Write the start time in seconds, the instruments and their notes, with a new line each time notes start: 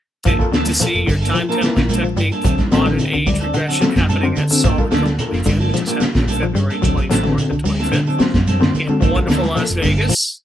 0.25 fingered electric bass G1, clean electric guitar F3 A#3 D4 A4, kick, closed hi-hat, low conga, shekere
0.39 reed electric piano A#3 F4 A4, muted clean electric guitar stroke, kick, shekere
0.52 fingered electric bass D2, clean electric guitar D3 F3 A#3 D4 A4, snare, closed hi-hat, shekere
0.66 muted clean electric guitar stroke, snare, closed hi-hat, high conga, shekere
0.80 clean electric guitar F3, reed electric piano A#3 F4 A4, closed hi-hat, shekere
0.94 fingered electric bass F1, muted clean electric guitar stroke, shekere
1.07 fingered electric bass G1, clean electric guitar D3, muted clean electric guitar stroke, kick, open hi-hat, high conga, low conga, shekere
1.21 clean electric guitar A#3 D4 A4, shekere
1.34 clean electric guitar F3, muted clean electric guitar stroke, closed hi-hat, shekere
1.49 clean electric guitar F3 A#3 D4 A4, reed electric piano A#3 F4 A#4, shekere
1.61 muted fingered electric bass stroke, muted clean electric guitar stroke, snare, closed hi-hat, high conga, shekere
1.76 fingered electric bass A#1, kick, snare, closed hi-hat, shekere
1.89 clean electric guitar F3 A#3 D4 A4, closed hi-hat, high conga, shekere
2.03 clean electric guitar F3, muted clean electric guitar stroke, shekere
2.16 fingered electric bass G2, clean electric guitar G3, muted clean electric guitar stroke, closed hi-hat, low conga, shekere
2.31 clean electric guitar A#3 D4 A4, closed hi-hat, shekere
2.44 fingered electric bass D2, clean electric guitar F#3 C4 D4 A4, kick, closed hi-hat, shekere
2.58 muted fingered electric bass stroke, muted clean electric guitar stroke, kick, snare, closed hi-hat, high conga, shekere
2.72 fingered electric bass A1, clean electric guitar F#3 C4 D4 A4, reed electric piano C4 F#4 A4, snare, closed hi-hat, shekere
2.86 clean electric guitar D3, muted clean electric guitar stroke, snare, high conga, shekere
2.98 closed hi-hat, shekere
3.13 fingered electric bass C2, clean electric guitar D3, muted clean electric guitar stroke, shekere
3.27 fingered electric bass D2, clean electric guitar F#3, reed electric piano D5, muted clean electric guitar stroke, kick, open hi-hat, high conga, low conga, shekere
3.41 clean electric guitar C4 D4 A4, closed hi-hat, shekere
3.54 clean electric guitar D3, reed electric piano F#5, muted clean electric guitar stroke, closed hi-hat, shekere
3.68 clean electric guitar F#3 C4 D4 A4, shekere
3.81 clean electric guitar F#3, reed electric piano C4 F#4 A4, muted clean electric guitar stroke, muted fingered electric bass stroke, snare, closed hi-hat, high conga, shekere
3.96 fingered electric bass F#2, kick, snare, closed hi-hat, shekere
4.08 clean electric guitar F#3 C4 D4 A4, reed electric piano A5, closed hi-hat, high conga, shekere
4.23 clean electric guitar D3, reed electric piano C4 F#4 C5, muted clean electric guitar stroke, shekere
4.36 fingered electric bass D3, muted clean electric guitar stroke, closed hi-hat, low conga, shekere
4.51 clean electric guitar D3 C4 D4 A4, reed electric piano C4 F#4 A4, shekere
4.64 fingered electric bass G1, clean electric guitar F3 A#3 D4 A4, kick, closed hi-hat, shekere
4.78 reed electric piano A#3 F4 A4, muted clean electric guitar stroke, kick, high conga, shekere
4.90 fingered electric bass D2, clean electric guitar D3 F3 A#3 D4 A4, snare, closed hi-hat, shekere
5.05 muted clean electric guitar stroke, snare, closed hi-hat, high conga, shekere
5.19 reed electric piano A#3 F4 A4, closed hi-hat, shekere
5.32 fingered electric bass F1, muted clean electric guitar stroke, snare, shekere
5.46 fingered electric bass G1, clean electric guitar D3, muted clean electric guitar stroke, kick, snare, open hi-hat, high conga, low conga, shekere
5.60 clean electric guitar A#3 D4 A4, shekere
5.73 clean electric guitar F3, muted clean electric guitar stroke, snare, closed hi-hat, shekere
5.87 clean electric guitar F3 A#3 D4 A4, reed electric piano A#3 F4 G4, shekere
6.00 muted clean electric guitar stroke, muted fingered electric bass stroke, snare, closed hi-hat, high conga, shekere
6.15 fingered electric bass A#1, kick, snare, closed hi-hat, shekere
6.28 clean electric guitar F3 A#3 D4 A4, closed hi-hat, high conga, shekere
6.42 clean electric guitar F3, muted clean electric guitar stroke, shekere
6.55 fingered electric bass G2, clean electric guitar G3, muted clean electric guitar stroke, closed hi-hat, low conga, shekere
6.70 clean electric guitar A#3 D4 A4, closed hi-hat, shekere
6.82 fingered electric bass D2, clean electric guitar F#3 C4 D4 A4, kick, closed hi-hat, shekere
6.97 muted fingered electric bass stroke, muted clean electric guitar stroke, kick, closed hi-hat, shekere
7.10 fingered electric bass A1, clean electric guitar F#3 C4 D4 A4, reed electric piano C4 F#4 A4, snare, closed hi-hat, shekere
7.23 clean electric guitar D3, muted clean electric guitar stroke, snare, high conga, shekere
7.38 closed hi-hat, shekere
7.51 fingered electric bass C2, clean electric guitar D3, muted clean electric guitar stroke, shekere
7.64 fingered electric bass D2, clean electric guitar F#3, muted clean electric guitar stroke, open hi-hat, high conga, low conga, shekere
7.79 clean electric guitar C4 D4 A4, snare, closed hi-hat, shekere
7.92 clean electric guitar D3, muted clean electric guitar stroke, snare, closed hi-hat, shekere
8.06 clean electric guitar F#3 C4 D4 A4, shekere
8.19 clean electric guitar F#3, reed electric piano C4 F#4 C5, muted fingered electric bass stroke, muted clean electric guitar stroke, snare, closed hi-hat, high conga, low conga, shekere
8.34 fingered electric bass F#2, kick, snare, closed hi-hat, high conga, shekere
8.47 clean electric guitar F#3 C4 D4 A4, closed hi-hat, high conga, shekere
8.60 clean electric guitar D3, reed electric piano C4 F#4 C5, muted clean electric guitar stroke, snare, shekere
8.74 fingered electric bass D3, muted clean electric guitar stroke, closed hi-hat, low conga, shekere
8.88 clean electric guitar D3 C4 D4, reed electric piano C4 F#4 A4, muted clean electric guitar stroke, high conga, shekere
9.01 fingered electric bass G1, clean electric guitar F3 A#3 D4 A4, kick, closed hi-hat, low conga, shekere
9.15 reed electric piano A#3 F4 A4, muted clean electric guitar stroke, kick, shekere
9.28 fingered electric bass D2, clean electric guitar D3 F3 A#3 D4 A4, snare, closed hi-hat, shekere
9.43 muted clean electric guitar stroke, snare, closed hi-hat, high conga, shekere
9.55 clean electric guitar F3, reed electric piano A#3 F4 A4, snare, closed hi-hat, shekere
9.70 fingered electric bass F1, muted clean electric guitar stroke, shekere
9.82 fingered electric bass G1, clean electric guitar D3, muted clean electric guitar stroke, kick, snare, open hi-hat, high conga, low conga, shekere
9.97 clean electric guitar A#3 D4 A4, shekere
10.09 clean electric guitar F3, muted clean electric guitar stroke, closed hi-hat, shekere